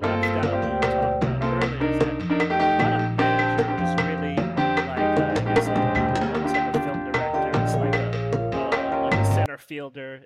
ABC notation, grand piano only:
X:1
M:4/4
L:1/16
Q:1/4=152
K:Bb
V:1 name="Grand piano"
[B,CFA]4 z [B,CFG]6 z3 [B,CFA]2 | z2 [DEB]4 z [DEB] z [A,EG] [A,EG]4 z2 | [CDG]4 z [CDG]6 z3 [CDG]2 | z2 [_A,EG]4 z [A,EG] z [A,CDG] [A,CDG]4 z2 |
[K:Eb] z [DFG]2 z [DFG]4 z2 [D,FG]4 z [DFG] | z6 [C_DA] z [DFG] z [DFB]4- [DFB] z |]